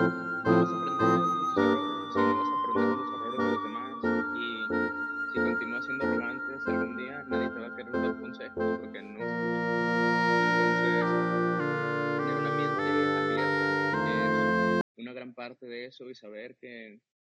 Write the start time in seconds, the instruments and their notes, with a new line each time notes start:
Already playing: flute F6
0.45 bassoon A2, french horn F3, clarinet C4, oboe C5, flute D#6
0.99 bassoon A2, french horn F3, clarinet C4, oboe C5
1.56 bassoon G2, french horn A#3, clarinet D4, oboe A#4, flute D6
2.15 bassoon G2, french horn A#3, clarinet D4, oboe A#4, flute C6
2.75 bassoon G2, french horn A#3, clarinet D4, oboe A#4, flute D6
3.38 bassoon G2, french horn A#3, clarinet D4, oboe A#4
4.03 bassoon F2, french horn A#3, clarinet D4, oboe A#4, flute F6
4.70 bassoon F2, french horn A#3, clarinet D4, oboe A#4
5.36 bassoon F2, french horn A#3, clarinet D4, oboe A#4
6.00 bassoon F2, french horn A#3, clarinet D4, oboe A#4
6.66 bassoon F2, french horn A3, clarinet C4, oboe C5
7.31 bassoon F2, french horn A3, clarinet C4, oboe C5
7.93 bassoon F2, french horn A3, clarinet C4, oboe C5
8.57 bassoon F2, french horn A3, clarinet C4, oboe C5
9.20 bassoon A#2, french horn F3, clarinet A#3, oboe A#4, flute D5
10.39 clarinet D4
11.02 oboe G4
11.59 french horn D3, oboe F4
12.19 oboe G4
12.75 bassoon G2, french horn D3, clarinet D4, oboe A4, flute F5
13.37 oboe A#4
13.92 bassoon F2, french horn D#3, clarinet A3, oboe C5
14.50 french horn F3